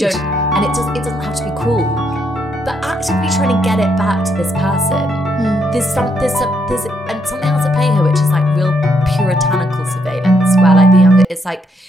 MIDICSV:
0, 0, Header, 1, 2, 480
1, 0, Start_track
1, 0, Key_signature, 2, "major"
1, 0, Tempo, 738916
1, 79, Time_signature, 4, 2, 24, 8
1, 3438, Tempo, 703400
1, 7501, End_track
2, 0, Start_track
2, 0, Title_t, "Harp"
2, 0, Program_c, 0, 46
2, 86, Note_on_c, 0, 38, 50
2, 90, Note_on_c, 0, 81, 48
2, 209, Note_on_c, 0, 78, 41
2, 333, Note_on_c, 0, 61, 40
2, 336, Note_on_c, 0, 85, 62
2, 442, Note_off_c, 0, 78, 0
2, 450, Note_on_c, 0, 78, 40
2, 567, Note_on_c, 0, 69, 44
2, 681, Note_off_c, 0, 78, 0
2, 689, Note_on_c, 0, 78, 38
2, 801, Note_on_c, 0, 76, 39
2, 907, Note_off_c, 0, 78, 0
2, 915, Note_on_c, 0, 78, 38
2, 1006, Note_off_c, 0, 76, 0
2, 1035, Note_off_c, 0, 81, 0
2, 1040, Note_on_c, 0, 45, 42
2, 1044, Note_on_c, 0, 81, 44
2, 1149, Note_off_c, 0, 78, 0
2, 1156, Note_on_c, 0, 78, 39
2, 1270, Note_off_c, 0, 61, 0
2, 1272, Note_off_c, 0, 85, 0
2, 1277, Note_on_c, 0, 61, 38
2, 1281, Note_on_c, 0, 85, 41
2, 1392, Note_off_c, 0, 78, 0
2, 1400, Note_on_c, 0, 78, 46
2, 1522, Note_off_c, 0, 69, 0
2, 1530, Note_on_c, 0, 69, 45
2, 1634, Note_off_c, 0, 78, 0
2, 1642, Note_on_c, 0, 78, 39
2, 1768, Note_on_c, 0, 76, 35
2, 1882, Note_off_c, 0, 78, 0
2, 1890, Note_on_c, 0, 78, 41
2, 1967, Note_off_c, 0, 76, 0
2, 1994, Note_off_c, 0, 81, 0
2, 2000, Note_on_c, 0, 42, 50
2, 2004, Note_on_c, 0, 81, 47
2, 2017, Note_off_c, 0, 45, 0
2, 2021, Note_off_c, 0, 38, 0
2, 2126, Note_on_c, 0, 76, 38
2, 2232, Note_off_c, 0, 61, 0
2, 2234, Note_off_c, 0, 85, 0
2, 2237, Note_on_c, 0, 61, 43
2, 2244, Note_on_c, 0, 85, 54
2, 2346, Note_off_c, 0, 76, 0
2, 2354, Note_on_c, 0, 76, 41
2, 2470, Note_off_c, 0, 69, 0
2, 2478, Note_on_c, 0, 69, 43
2, 2593, Note_off_c, 0, 76, 0
2, 2601, Note_on_c, 0, 76, 41
2, 2710, Note_on_c, 0, 74, 39
2, 2820, Note_off_c, 0, 76, 0
2, 2828, Note_on_c, 0, 76, 37
2, 2922, Note_off_c, 0, 74, 0
2, 2946, Note_off_c, 0, 81, 0
2, 2954, Note_on_c, 0, 49, 40
2, 2955, Note_on_c, 0, 81, 46
2, 3063, Note_off_c, 0, 76, 0
2, 3071, Note_on_c, 0, 76, 40
2, 3185, Note_off_c, 0, 61, 0
2, 3185, Note_off_c, 0, 85, 0
2, 3191, Note_on_c, 0, 61, 43
2, 3195, Note_on_c, 0, 85, 45
2, 3299, Note_off_c, 0, 76, 0
2, 3307, Note_on_c, 0, 76, 44
2, 3404, Note_off_c, 0, 69, 0
2, 3412, Note_on_c, 0, 69, 49
2, 3533, Note_off_c, 0, 76, 0
2, 3541, Note_on_c, 0, 76, 45
2, 3656, Note_on_c, 0, 74, 40
2, 3773, Note_off_c, 0, 76, 0
2, 3781, Note_on_c, 0, 76, 46
2, 3873, Note_off_c, 0, 74, 0
2, 3893, Note_off_c, 0, 78, 0
2, 3898, Note_on_c, 0, 43, 52
2, 3901, Note_on_c, 0, 78, 48
2, 3928, Note_off_c, 0, 69, 0
2, 3931, Note_off_c, 0, 76, 0
2, 3936, Note_off_c, 0, 49, 0
2, 3936, Note_off_c, 0, 61, 0
2, 3936, Note_off_c, 0, 81, 0
2, 3936, Note_off_c, 0, 85, 0
2, 3944, Note_off_c, 0, 42, 0
2, 4030, Note_on_c, 0, 74, 45
2, 4157, Note_on_c, 0, 83, 62
2, 4272, Note_off_c, 0, 74, 0
2, 4280, Note_on_c, 0, 74, 40
2, 4402, Note_on_c, 0, 66, 44
2, 4519, Note_off_c, 0, 74, 0
2, 4527, Note_on_c, 0, 74, 46
2, 4646, Note_on_c, 0, 73, 42
2, 4756, Note_off_c, 0, 74, 0
2, 4764, Note_on_c, 0, 74, 42
2, 4843, Note_off_c, 0, 73, 0
2, 4881, Note_off_c, 0, 78, 0
2, 4889, Note_on_c, 0, 78, 46
2, 4892, Note_on_c, 0, 50, 43
2, 4993, Note_off_c, 0, 74, 0
2, 5002, Note_on_c, 0, 74, 46
2, 5112, Note_off_c, 0, 83, 0
2, 5121, Note_on_c, 0, 83, 48
2, 5245, Note_off_c, 0, 74, 0
2, 5253, Note_on_c, 0, 74, 44
2, 5367, Note_off_c, 0, 66, 0
2, 5376, Note_on_c, 0, 66, 46
2, 5482, Note_off_c, 0, 74, 0
2, 5490, Note_on_c, 0, 74, 41
2, 5600, Note_on_c, 0, 73, 37
2, 5717, Note_off_c, 0, 74, 0
2, 5725, Note_on_c, 0, 74, 49
2, 5810, Note_off_c, 0, 73, 0
2, 5841, Note_off_c, 0, 78, 0
2, 5849, Note_on_c, 0, 78, 53
2, 5853, Note_on_c, 0, 47, 57
2, 5856, Note_off_c, 0, 43, 0
2, 5876, Note_off_c, 0, 50, 0
2, 5966, Note_off_c, 0, 74, 0
2, 5974, Note_on_c, 0, 74, 44
2, 6094, Note_on_c, 0, 81, 57
2, 6207, Note_off_c, 0, 74, 0
2, 6215, Note_on_c, 0, 74, 39
2, 6320, Note_off_c, 0, 66, 0
2, 6328, Note_on_c, 0, 66, 49
2, 6439, Note_off_c, 0, 74, 0
2, 6447, Note_on_c, 0, 74, 48
2, 6562, Note_on_c, 0, 73, 46
2, 6682, Note_off_c, 0, 74, 0
2, 6690, Note_on_c, 0, 74, 44
2, 6763, Note_off_c, 0, 73, 0
2, 6807, Note_off_c, 0, 78, 0
2, 6813, Note_on_c, 0, 54, 45
2, 6816, Note_on_c, 0, 78, 45
2, 6916, Note_off_c, 0, 74, 0
2, 6924, Note_on_c, 0, 74, 44
2, 7035, Note_off_c, 0, 81, 0
2, 7043, Note_on_c, 0, 81, 53
2, 7151, Note_off_c, 0, 74, 0
2, 7159, Note_on_c, 0, 74, 45
2, 7273, Note_off_c, 0, 66, 0
2, 7281, Note_on_c, 0, 66, 46
2, 7396, Note_off_c, 0, 74, 0
2, 7404, Note_on_c, 0, 74, 44
2, 7501, Note_off_c, 0, 47, 0
2, 7501, Note_off_c, 0, 54, 0
2, 7501, Note_off_c, 0, 66, 0
2, 7501, Note_off_c, 0, 74, 0
2, 7501, Note_off_c, 0, 78, 0
2, 7501, Note_off_c, 0, 81, 0
2, 7501, Note_off_c, 0, 83, 0
2, 7501, End_track
0, 0, End_of_file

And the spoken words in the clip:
don't, and it does it doesn't have to be cruel but actively trying to get it back to this person. Hmm. There's some there's some, there's and something else at play here, which is like real puritanical surveillance, where like the younger, it's like